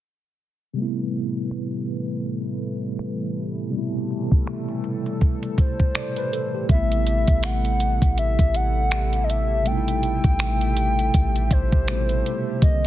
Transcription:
0.73 A2 C3 E3 G3 A3 B4
0.78 A3 B3
0.82 E4
1.51 finger snap
2.99 finger snap
3.70 C3 G3 A4, closed hi-hat
3.74 B2 A3
3.78 E4
3.95 closed hi-hat
4.10 closed hi-hat
4.31 kick, closed hi-hat
4.47 finger snap, closed hi-hat
4.68 closed hi-hat
4.84 closed hi-hat
5.06 closed hi-hat
5.21 kick, closed hi-hat
5.43 closed hi-hat
5.58 C5, kick, closed hi-hat
5.80 kick
5.95 D5, finger snap, closed hi-hat
6.16 B4, closed hi-hat
6.33 A4, closed hi-hat
6.55 G4
6.66 A1 B2 G3 A3 E4 G4 A4 E5, kick, closed hi-hat
6.70 C3 A3 B3 E5
6.74 E4
6.92 closed hi-hat
7.07 closed hi-hat
7.28 A1, kick, closed hi-hat
7.43 F#5, finger snap, closed hi-hat
7.65 closed hi-hat
7.80 closed hi-hat
8.02 A1, kick, closed hi-hat
8.18 E5, closed hi-hat
8.39 A1, kick, closed hi-hat
8.54 F#5, closed hi-hat
8.91 finger snap, closed hi-hat
9.13 closed hi-hat
9.24 D#5
9.30 E5, closed hi-hat
9.62 C3 G3, closed hi-hat
9.66 B2 A3 G5
9.71 D#4
9.77 E4
9.88 closed hi-hat
10.03 closed hi-hat
10.24 A1, kick, closed hi-hat
10.39 finger snap, closed hi-hat
10.61 closed hi-hat
10.77 closed hi-hat
10.99 closed hi-hat
11.14 A1, kick, closed hi-hat
11.36 closed hi-hat
11.51 A1 C5, kick, closed hi-hat
11.72 A1, kick
11.87 B2 G3 A3, finger snap, closed hi-hat
11.91 C3 E4
12.09 closed hi-hat
12.26 closed hi-hat
12.59 C2 C3 D#3 C4 A#4 C5 G5, kick, closed hi-hat
12.63 G3 A#3 D#5
12.67 D3

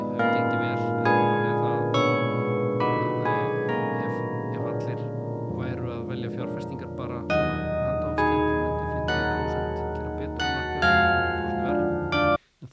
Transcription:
Already playing: D#4 B4
0.19 A#3 F5
1.05 D4 G#4 G#5
1.94 B3 C#6
2.80 D#4 F#4 B5
3.26 G#5
3.69 A#3 A#5
4.60 D4 A#4
5.49 F3
6.39 D4 A#4
7.30 D#3 D#5 D#6
8.18 D#4 G#5
9.08 D#4 A#4 F#5 F#6
10.40 F#5 F#6
10.82 F3 F5 F6
11.69 D4
12.12 D5 D6

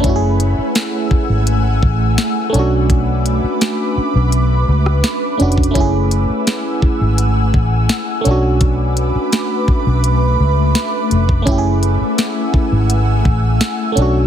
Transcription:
Already playing: A3 A4
0.00 A3 C#4, kick, closed hi-hat
0.04 F#1 E4 F#5 G#5 E6
0.09 F#4
0.16 G#4
0.40 closed hi-hat
0.58 muted fingered electric bass stroke
0.75 snare, closed hi-hat
1.11 muted fingered electric bass stroke, kick
1.30 G#1
1.47 closed hi-hat
1.83 A1, kick
2.18 snare, closed hi-hat
2.50 A3 C#4
2.54 B1 D4 B4 B5 D6, closed hi-hat
2.59 F#4
2.90 kick, closed hi-hat
3.26 closed hi-hat
3.44 muted fingered electric bass stroke
3.61 snare, closed hi-hat
3.97 muted fingered electric bass stroke
4.15 B1
4.32 closed hi-hat
4.68 C#2
4.86 cross-stick
5.04 snare, closed hi-hat
5.37 F1 A3 C#4 D4, closed hi-hat
5.42 F#4
5.52 closed hi-hat
5.58 kick
5.63 closed hi-hat
5.71 A3 C#4
5.75 F#1 E4 F#5 G#5 E6, kick, closed hi-hat
5.80 G#4
6.11 closed hi-hat
6.29 muted fingered electric bass stroke
6.47 snare, closed hi-hat
6.82 muted fingered electric bass stroke, kick
7.01 G#1
7.18 closed hi-hat
7.54 A1, kick
7.89 snare, closed hi-hat
8.21 A3 C#4
8.25 B1 A3 D4 B4 B5 D6, closed hi-hat
8.31 F#4
8.61 kick, closed hi-hat
8.97 closed hi-hat
9.15 muted fingered electric bass stroke
9.32 snare, closed hi-hat
9.68 muted fingered electric bass stroke, kick
9.87 B1
10.04 closed hi-hat
10.40 C#2
10.75 snare, closed hi-hat
11.11 F1, closed hi-hat
11.29 kick
11.42 A3 C#4
11.46 F#1 E4 F#5 G#5 E6, kick, closed hi-hat
11.52 G4
11.58 G#4
11.83 closed hi-hat
12.01 muted fingered electric bass stroke
12.18 snare, closed hi-hat
12.54 muted fingered electric bass stroke, kick
12.72 G#1
12.90 closed hi-hat
13.25 A1, kick
13.61 snare, closed hi-hat
13.92 A3 C#4
13.97 B1 D4, closed hi-hat
14.02 F#4

